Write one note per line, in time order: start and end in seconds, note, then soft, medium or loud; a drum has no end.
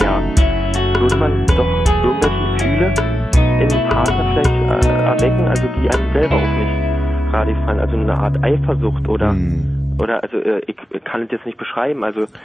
0.00 0.30 F1 medium
0.00 0.37 B2 medium
0.00 0.38 F#3 medium
0.00 1.11 F#3 medium
0.00 0.38 A3 medium
0.00 0.74 A3 medium
0.00 0.38 C#4 medium
0.00 0.37 D#4 medium
0.00 0.38 D#4 medium
0.00 0.05 F#4 medium
0.00 cross-stick medium
0.05 0.17 E4 medium
0.37 1.44 F#1 loud
0.37 3.33 F#2 medium
0.37 1.48 C#4 medium
0.37 0.75 E4 medium
0.37 kick loud
0.37 closed hi-hat medium
0.74 1.85 A3 medium
0.74 1.45 F#4 medium
0.74 closed hi-hat soft
0.95 cross-stick medium
1.10 2.21 E3 medium
1.10 cross-stick medium
1.10 closed hi-hat medium
1.48 2.07 E1 medium
1.48 2.58 C#4 medium
1.48 1.86 B4 medium
1.48 kick medium
1.48 cross-stick medium
1.48 closed hi-hat soft
1.85 2.96 A3 medium
1.85 2.23 G#4 medium
1.85 kick medium
1.85 closed hi-hat medium
2.22 2.98 F#1 medium
2.22 3.42 E3 medium
2.22 2.61 F#4 medium
2.22 cross-stick medium
2.22 closed hi-hat soft
2.59 3.33 C#4 medium
2.59 3.13 E4 medium
2.59 closed hi-hat medium
2.96 3.26 A#1 medium
2.96 3.71 A3 medium
2.96 cross-stick medium
2.96 closed hi-hat soft
3.33 3.79 B1 loud
3.33 6.23 B2 medium
3.33 3.73 D#4 medium
3.33 kick loud
3.33 closed hi-hat medium
3.70 4.80 A3 medium
3.70 4.09 E4 medium
3.70 closed hi-hat medium
3.91 4.04 G#1 medium
3.91 cross-stick medium
4.06 4.37 F#1 medium
4.06 5.17 F#3 medium
4.06 cross-stick medium
4.06 closed hi-hat medium
4.10 4.85 F#4 medium
4.44 4.74 B1 medium
4.44 5.54 D#4 medium
4.44 kick medium
4.44 cross-stick medium
4.44 closed hi-hat soft
4.81 5.11 B2 loud
4.81 5.91 A3 medium
4.81 5.90 D#4 medium
4.81 kick medium
4.81 closed hi-hat medium
5.18 5.65 B1 medium
5.18 6.31 F#3 soft
5.18 closed hi-hat soft
5.55 6.38 D#4 medium
5.55 closed hi-hat medium
5.77 5.90 C#2 medium
5.92 6.23 C2 medium
5.92 6.37 A3 medium
5.92 cross-stick medium
5.92 closed hi-hat soft
6.23 10.08 C#3 medium
6.30 10.02 C#2 medium
6.30 10.16 G#3 medium
6.30 10.12 E4 medium
6.38 10.23 B3 medium
6.44 10.29 E4 medium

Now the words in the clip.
Jahr, würde man doch irgendwelche Gefühle im Partner vielleicht äh, erwecken, also die einem selber auch nicht gerade gefallen, also eine Art Eifersucht oder oder also äh, ich kann es jetzt nicht beschreiben, also